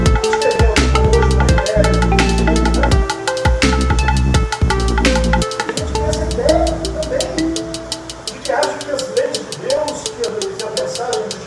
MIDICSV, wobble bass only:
0, 0, Header, 1, 2, 480
1, 0, Start_track
1, 0, Tempo, 357143
1, 78, Time_signature, 4, 2, 24, 8
1, 15373, End_track
2, 0, Start_track
2, 0, Title_t, "Wobble bass"
2, 0, Program_c, 0, 39
2, 79, Note_on_c, 0, 33, 100
2, 195, Note_off_c, 0, 33, 0
2, 1040, Note_on_c, 0, 36, 109
2, 1984, Note_off_c, 0, 36, 0
2, 1998, Note_on_c, 0, 33, 102
2, 2114, Note_off_c, 0, 33, 0
2, 2366, Note_on_c, 0, 34, 89
2, 3904, Note_off_c, 0, 34, 0
2, 3919, Note_on_c, 0, 33, 104
2, 4034, Note_off_c, 0, 33, 0
2, 4878, Note_on_c, 0, 36, 106
2, 5823, Note_off_c, 0, 36, 0
2, 5836, Note_on_c, 0, 33, 101
2, 5953, Note_off_c, 0, 33, 0
2, 6203, Note_on_c, 0, 34, 88
2, 7277, Note_off_c, 0, 34, 0
2, 15373, End_track
0, 0, End_of_file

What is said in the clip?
Vamos escrever de novo hoje uma ideia, bonitinho, né? E a gente tem essa ideia também de que acha que as Deus, que a, mensagem de